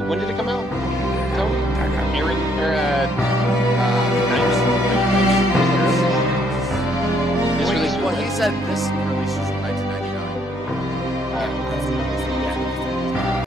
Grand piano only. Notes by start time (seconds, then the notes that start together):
Already playing: D3 G3 B3 G4
0.02 G4
0.38 B3
0.71 C2
1.02 G3
1.33 G4
1.64 G3
1.97 G2
2.27 G3
2.58 G4
2.87 G3
3.18 B1
3.48 G3
3.77 G4
4.08 G3
4.37 B1
4.66 B2
4.96 G4
5.25 G3
5.55 C2
5.83 G3
6.13 G4
6.42 G3
6.71 F2
7.02 G#3
7.34 F4
7.66 G#3
8.00 G2
8.34 C4
8.68 D#4
9.03 C4
9.37 G2
9.68 B3
10.01 G4
10.35 B3
10.67 C2
11.00 C4
11.33 G4
11.64 C4
11.97 G2
12.26 C4
12.56 G4
12.85 C4
13.15 B1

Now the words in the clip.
When did it come out? Boom, da, da, Tony? boom, da, da. Aaron or uh, Uh, 93, 90. What was the earliest? This well, he, release was well, he said this release was from 1999, Oh, yeah, okay. this uh, this CD Yeah. was released in 1999.